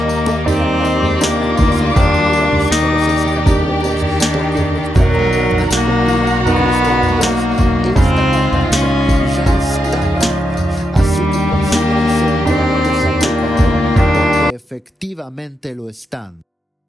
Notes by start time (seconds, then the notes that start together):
Already playing: D#2 D#3 G3 A#3 D#4 G4 A#4 D5 D6
0.09 tambourine
0.28 tambourine
0.45 G3 C4 D#4 G4 A#4 D5, floor tom, tambourine
0.82 D#4 A#4, tambourine
1.03 floor tom
1.20 A#3 D4 D#4 F4 G4, snare, tambourine
1.57 D2, kick, floor tom, tambourine
1.94 D#2 D#3 G3 D4, kick, floor tom, tambourine
1.99 A#4
2.14 tambourine
2.33 tambourine
2.53 D2, floor tom
2.71 D#2 D#4 G4, snare, tambourine
3.09 tambourine
3.28 tambourine
3.46 G3 D4 D#4 G4 A#4, kick, floor tom, tambourine
3.83 D#3 D4 D#4 A#4, tambourine
4.02 floor tom
4.20 D4 D#4 G4, snare, tambourine
4.57 floor tom, tambourine
4.94 B1 B2 D#3 F#3 A#4 F#5 A#5, kick, floor tom, tambourine
4.99 D#4 A#4
5.33 tambourine
5.52 A#1, floor tom
5.71 B1 A#3 F#4, snare, tambourine
6.08 tambourine
6.27 tambourine
6.45 F#3 B3 D#4 A#4, floor tom, tambourine
6.82 F#3 D#4 A#4, tambourine
7.03 floor tom, tambourine
7.20 F#3 A#3 D#4, snare, tambourine
7.58 B1, kick, floor tom, tambourine
7.95 C#2 C#3 G#3 C4 D#4 F4 D#5 F5, kick, floor tom, tambourine
7.99 F4 G#4
8.33 tambourine
8.52 C2, floor tom
8.70 C#2 C#4, snare, tambourine
9.09 kick, tambourine
9.45 G#3 C#4 D#4 F4 G#4, kick, floor tom, tambourine
9.83 F3 D#4 F4 G#4, tambourine
10.02 floor tom, tambourine
10.20 C#4 D#4 F4, snare, tambourine
10.57 floor tom, tambourine
10.77 tambourine
10.95 D#2 D#3 G3 D4 G4 D5 G5, kick, floor tom, tambourine
10.99 D#4 A#4
11.33 tambourine
11.52 D2, floor tom
11.72 D#2 A#3, snare, tambourine
12.09 tambourine
12.28 tambourine
12.45 G3 C4 D4 D#4 G4 A#4, floor tom, tambourine
12.83 D4 D#4 A#4, tambourine
13.02 floor tom
13.21 A#3 D4 D#4 F4 G4, snare, tambourine
13.57 D2, kick, floor tom, tambourine
13.95 D#2 D#3 G3 D4, kick, floor tom, tambourine
14.00 A#4
14.15 tambourine
14.33 tambourine